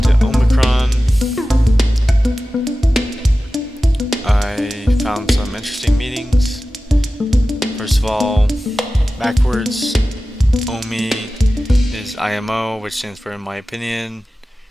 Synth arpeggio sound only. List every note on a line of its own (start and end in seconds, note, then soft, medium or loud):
0.21 0.32 A3 loud
0.34 0.43 B3 medium
0.50 0.57 C4 medium
0.63 0.72 A3 medium
1.21 1.35 B3 loud
1.50 1.60 C4 medium
1.67 1.74 A3 medium
2.25 2.32 B3 loud
2.54 2.65 B3 loud
2.67 2.76 D4 medium
2.83 2.91 E4 medium
2.96 3.05 B3 medium
3.54 3.68 D4 medium
3.83 3.93 E4 medium
4.00 4.07 B3 medium
4.58 4.65 D4 loud
4.87 4.98 B3 loud
5.00 5.09 D4 medium
5.16 5.23 E4 medium
5.29 5.38 B3 medium
5.87 6.01 D4 loud
6.17 6.26 E4 medium
6.33 6.40 B3 medium
6.91 6.98 D4 loud
7.20 7.31 A3 loud
7.33 7.42 B3 medium
7.49 7.57 D4 medium
7.62 7.71 A3 medium
8.20 8.34 B3 loud
8.49 8.59 D4 medium
8.66 8.73 A3 medium
9.24 9.31 B3 loud
9.53 9.64 A3 loud
9.66 9.75 B3 medium
9.82 9.90 D4 medium
9.95 10.04 A3 medium
10.53 10.67 B3 loud
10.99 11.10 A3 medium
11.41 11.55 A3 medium
11.57 11.61 D4 medium
11.70 11.97 B3 medium